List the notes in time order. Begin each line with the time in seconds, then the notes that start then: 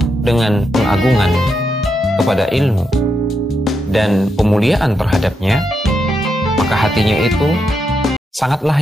0.00 C2 D3 E3 A#3, kick, closed hi-hat
0.38 closed hi-hat
0.58 C2
0.74 D#4, snare, closed hi-hat
0.96 D#4
1.10 C2, open hi-hat
1.14 G#4
1.32 C5, snare
1.47 C3 D#5, kick, closed hi-hat
1.83 E5, kick, closed hi-hat
2.03 G2, closed hi-hat
2.20 snare, closed hi-hat
2.41 closed hi-hat
2.56 G2, closed hi-hat
2.77 closed hi-hat
2.92 A#1 C4 D4 G#4, kick, closed hi-hat
3.30 closed hi-hat
3.49 D2, closed hi-hat
3.66 snare, closed hi-hat
4.02 G2, open hi-hat
4.39 G2, kick, closed hi-hat
4.75 kick, closed hi-hat
4.96 A#1
5.12 snare, closed hi-hat
5.49 G1 F5, closed hi-hat
5.71 D5
5.84 F1 D#3 G3 A3 C5, kick, closed hi-hat
6.09 G4
6.22 C5, closed hi-hat
6.42 F1 A4
6.58 snare, closed hi-hat
6.63 G4
6.82 D4
6.95 F1 G4, open hi-hat
7.18 F4
7.31 F2 D4, kick, closed hi-hat
7.54 A3
7.68 D4, kick, closed hi-hat
7.88 C2, closed hi-hat
8.04 snare, closed hi-hat
8.08 C4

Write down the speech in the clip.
dengan pengagungan kepada ilmu dan pemuliaan terhadapnya, maka hatinya itu sangat